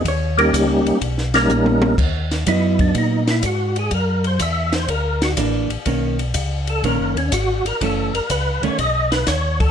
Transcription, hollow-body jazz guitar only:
X:1
M:4/4
L:1/8
Q:"Swing" 1/4=124
K:G#m
V:1 name="Hollow-body jazz guitar"
c A z6 | z2 [F,B,D]3 z3 | z6 [E,A,=D] z | [D,A,C] z3 [D,A,C] z3 |
[E,=A,C] z2 [D,A,C] z4 |]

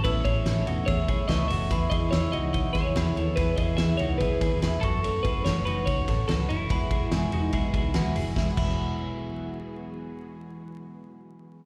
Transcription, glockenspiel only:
X:1
M:4/4
L:1/8
Q:1/4=144
K:E
V:1 name="Glockenspiel"
e'4 e'2 c'2 | b2 e'6- | e'6- e' c'- | c'8 |
b2 g4 b2 | b b6- b- | b8 |]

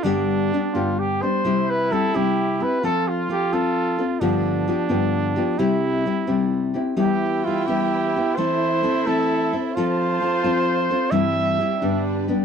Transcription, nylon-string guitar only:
X:1
M:6/8
L:1/8
Q:3/8=87
K:C
V:1 name="Nylon-string guitar"
[G,,D,G,B,DG]2 [G,B,DG] [G,,D,G,B,DG]2 [G,B,DG] | [C,G,CEG]2 [G,CEG] [C,G,CEG]2 [CEG] | [F,CFA]2 [F,CFA] [F,CFA]2 [CFA] | [G,,D,F,B,FG]2 [F,B,FG] [G,,D,F,B,FG]2 [F,B,FG] |
[C,G,CEG]2 [G,CEG] [C,G,CEG]2 [CEG] | [E,G,B,EG]2 [G,B,EG] [E,G,B,EG]2 [B,EG] | [E,A,CEA]2 [A,CEA] [E,A,CEA]2 [CEA] | [F,CFA]2 [F,CFA] [F,CFA]2 [CFA] |
[G,,E,G,CEG]2 [G,CEG] [G,,D,G,B,DG]2 [G,B,DG] |]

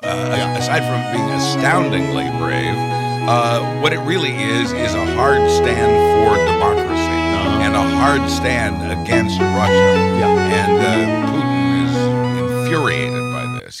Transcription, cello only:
X:1
M:4/4
L:1/8
Q:1/4=107
K:E
V:1 name="Cello" clef=bass
B,,4 C,4 | B,,6- B,, z | E,,8 | E,,8 |
F,,6 A,,2 | B,,4 B,,3 z |]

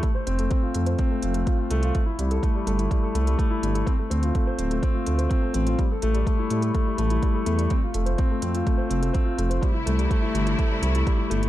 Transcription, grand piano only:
X:1
M:4/4
L:1/16
Q:1/4=125
K:Flyd
V:1 name="Grand piano"
A, c C A, C F A, c C A, F A, F F A, F | A, E G, A A, G, A, E G, A A, G, A, E G, A | C A, C F A, c C A, C F A, c C A, C F | G, A A, G, A, E G, A A, G, A, E G, A A, G, |
C F A, c C A, C F A, c C A, C F A, c | G, E A, G, A, E G, E A, G, A, E G, E A, G, |]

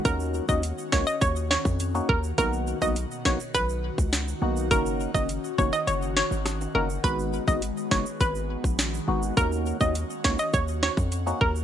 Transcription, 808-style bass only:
X:1
M:4/4
L:1/16
Q:1/4=103
K:D#phr
V:1 name="808-style bass" clef=bass
D,,3 D,,2 z C,, z D,,3 ^E,,3 D,,2 | B,,,3 B,,,2 z A,,, z B,,,3 C,,3 B,,,2 | F,,,3 F,,,2 z ^E,,, z F,,,3 G,,,3 F,,,2 | G,,,3 G,,,2 z F,,, z G,,,3 A,,,3 G,,,2 |
D,,3 D,,2 z C,, z D,,3 ^E,,3 D,,2 |]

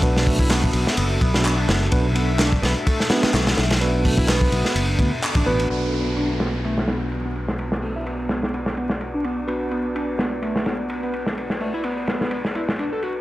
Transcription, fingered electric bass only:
X:1
M:4/4
L:1/16
Q:"Swing 16ths" 1/4=127
K:Bm
V:1 name="Fingered electric bass" clef=bass
B,,,6 B,,, z F,,,2 B,,,4 F,,,2 | B,,,6 B,,, z4 z B,,,2 B,,,2- | B,,,6 B,,, z F,,,2 D,, z2 A,,, A,,,2 | B,,,16- |
B,,,16- | B,,,16- | B,,,16 |]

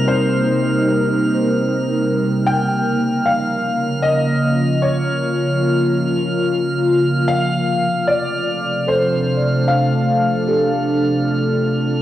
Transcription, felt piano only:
X:1
M:3/4
L:1/8
Q:1/4=75
K:Bb
V:1 name="Felt piano"
c2 z4 | g2 f2 e2 | _d4- d z | f2 d2 c2 |
f4 z2 |]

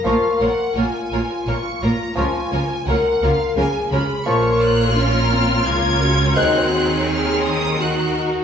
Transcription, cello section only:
X:1
M:3/4
L:1/8
Q:1/4=85
K:Bbphr
V:1 name="Cello section" clef=bass
B,, B,, B,, B,, B,, B,, | D, D, D, D, D, D, | [K:Bbm] B,,4 D,2 | E,6 |]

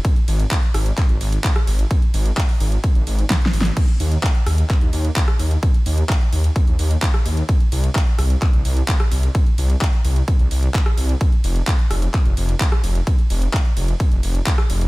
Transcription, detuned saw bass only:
X:1
M:4/4
L:1/16
Q:1/4=129
K:Cm
V:1 name="Detuned saw bass" clef=bass
z2 A,,, z3 A,,, z2 A,,, A,,, z3 A,,, z | z2 A,,, z3 A,,, z2 A,,, A,,, z3 A,,, z | z2 E,, z3 E,, z2 E,, E,, z3 E,, z | z2 E,, z3 E,, z2 E,, E,, z3 E,, z |
z2 C,, z3 C,, z2 C,, C,, z3 C,, z | z2 C,, z3 C,, z2 C,, C,, z3 C,, z | z2 F,,, z3 F,,, z2 F,,, F,,, z3 F,,, z | z2 F,,, z3 F,,, z2 F,,, F,,, z3 F,,, z |]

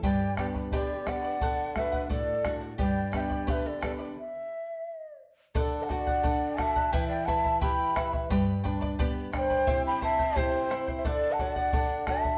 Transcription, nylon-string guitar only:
X:1
M:2/4
L:1/8
Q:1/4=87
K:Dmix
V:1 name="Nylon-string guitar"
G,, [B,DG] D, [B,DG] | D, [A,DF] A,, [A,DF] | G,, [B,DG] D, [B,DG] | z4 |
D, F D F | E, B G B | G,, D B, D | C, E C E |
D, F D F |]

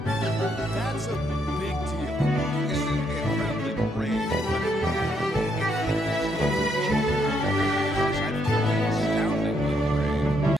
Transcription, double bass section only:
X:1
M:6/8
L:1/8
Q:3/8=114
K:D
V:1 name="Double bass section" clef=bass
A,,,3 A,,,3 | D,,3 D,,3 | D,, D,, z D,, D,, D,, | A,,, A,,, z A,,, A,,, A,,, |
E,, E,, z E,, E,, E,, | A,,, A,,, z A,,, A,,, A,,, | D,, D,, z D,, D,, D,, | G,,, G,,, z G,,, G,,, G,,, |
A,,,6 | D,,4- D,, z |]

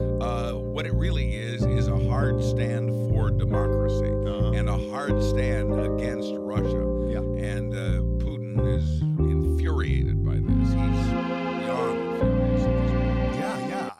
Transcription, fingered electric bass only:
X:1
M:4/4
L:1/16
Q:"Swing 16ths" 1/4=69
K:Bbmix
V:1 name="Fingered electric bass" clef=bass
B,,,4 B,,,2 z C,,4- C,, z2 G,,,2 | A,,,4 B,,,2 z A,,,4- A,,, z2 B,,,2- | B,,,4 B,,,2 z C,, E,, E, E,, E,,2 C,, G,,,2 | [K:Ab] A,,,3 z4 z B,,,2 B,,,3 z3 |]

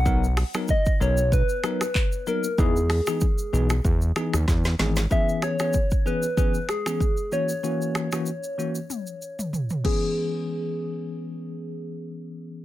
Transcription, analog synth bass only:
X:1
M:4/4
L:1/16
Q:"Swing 16ths" 1/4=95
K:C#dor
V:1 name="Analog synth bass" clef=bass
B,,,3 z3 B,,,3 z6 z | E,,3 z3 B,,,2 E,,2 z D,, E,,2 G,,,2 | z16 | z16 |
z16 |]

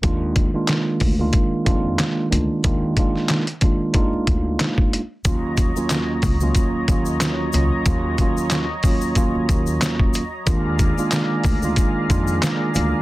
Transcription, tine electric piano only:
X:1
M:4/4
L:1/16
Q:"Swing 16ths" 1/4=92
K:Ebm
V:1 name="Tine electric piano"
[E,A,B,=DF]3 [E,A,B,DF]4 [E,A,B,DF]3 [E,A,B,DF]4 [E,A,B,DF]2 | [E,A,B,=DF]2 [E,A,B,DF]3 z [E,A,B,DF]2 [A,B,DEF]6 z2 | [E,,G,B,DF]3 [E,,G,B,DF]4 [E,,G,B,DF]3 [E,,G,B,DF]4 [E,,G,B,DF]2 | [E,,G,B,DF]2 [E,,G,B,DF]3 z [E,,G,B,DF]2 [E,,G,B,DF]6 z2 |
[E,A,B,=DF]3 [E,A,B,DF]4 [E,A,B,DF]3 [E,A,B,DF]4 [E,A,B,DF]2 |]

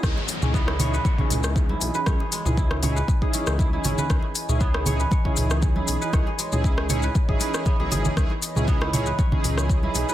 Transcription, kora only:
X:1
M:4/4
L:1/16
Q:"Swing 16ths" 1/4=118
K:C#m
V:1 name="Kora"
z3 C B, E c B c C z3 E z B | c G G, G E z c B z G C z E E C B | z3 C B, E c B c C z3 E z B | c G G, G E z c B z G B z B, G G G |
z3 C B, E c B c C z3 E z B |]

